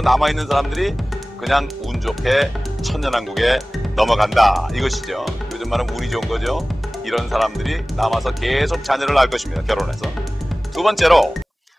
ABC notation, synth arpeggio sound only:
X:1
M:4/4
L:1/16
Q:"Swing 16ths" 1/4=126
K:Cdor
V:1 name="Synth arpeggio sound"
G z3 G z4 G z3 G z2 | z2 G z3 G z4 G z3 G | z4 G z3 G z3 G z F z | z G z4 G z3 G z4 G |
z3 G z4 G z3 G z3 | z G z3 G z4 G z3 G z |]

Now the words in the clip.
남아 있는 사람들이 그냥 운 좋게 천년왕국에 넘어간다 이것이죠. 요즘 말은 운이 좋은 거죠. 이런 사람들이 남아서 계속 자녀를 낳을 것입니다. 결혼해서 두 번째로